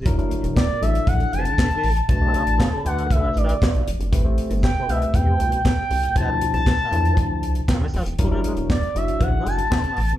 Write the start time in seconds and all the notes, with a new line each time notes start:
0.05 F#1 F#3 D4 E4 A#4, kick, closed hi-hat
0.18 F#3 D4 E4 A#4, closed hi-hat
0.31 closed hi-hat
0.44 E1, closed hi-hat
0.56 D5, kick, snare, clap
0.81 A1 F#3 D4 E4 A4 E5, closed hi-hat
0.95 closed hi-hat
1.07 A#1 F#5, kick, closed hi-hat
1.20 closed hi-hat
1.32 F#1 A5, closed hi-hat
1.45 closed hi-hat
1.58 kick, snare, clap
1.71 closed hi-hat
1.84 A1, open hi-hat
1.97 closed hi-hat
2.08 B1 A3 D4 F#4 B4 A5, kick, closed hi-hat
2.21 A3 D4 F#4 D5
2.34 closed hi-hat
2.47 A1, closed hi-hat
2.60 kick, snare, clap
2.85 D2 A3 D4 F#4 B4 F#5, closed hi-hat
2.98 closed hi-hat
3.10 B1 E5, kick, closed hi-hat
3.36 A1 D5, closed hi-hat
3.49 closed hi-hat
3.62 kick, snare, clap
3.74 B1, closed hi-hat
3.87 F1, closed hi-hat
4.00 F#1, closed hi-hat
4.12 A1 A3 C4 G4 B4, kick, closed hi-hat
4.24 A3 C4 G4 C5
4.38 closed hi-hat
4.50 G1, closed hi-hat
4.63 G5, kick, snare, clap
4.88 C2 A3 C4 G4 B4 E5, closed hi-hat
5.02 closed hi-hat
5.14 E2 G5, kick, closed hi-hat
5.39 C2, closed hi-hat
5.52 closed hi-hat
5.65 G5, kick, snare, clap
5.91 C2, open hi-hat
6.04 closed hi-hat
6.15 D2 F3 D4 E4 C5 A5, kick, closed hi-hat
6.28 F3 D4 E4 C5
6.41 closed hi-hat
6.54 C2 A5, closed hi-hat
6.66 kick, snare, clap
6.91 E2 F3 D4 E4 C5, closed hi-hat
7.05 closed hi-hat
7.17 D2, kick, closed hi-hat
7.43 C2, closed hi-hat
7.55 closed hi-hat
7.68 G5, kick, snare, clap
7.81 D2
7.94 F1, open hi-hat
8.06 E1, closed hi-hat
8.19 F#1 F#3 D4 E4 A#4, kick, closed hi-hat
8.31 F#3 D4 E4 A#4
8.44 closed hi-hat
8.57 E1, closed hi-hat
8.70 D5, kick, snare, clap
8.83 closed hi-hat
8.95 F#1 F#3 D4 E4 F#4 E5, closed hi-hat
9.08 closed hi-hat
9.21 A#1 F#5, kick, closed hi-hat
9.47 F#1 A5, closed hi-hat
9.59 closed hi-hat
9.72 kick, snare, clap
9.84 closed hi-hat
9.97 A1, open hi-hat
10.10 closed hi-hat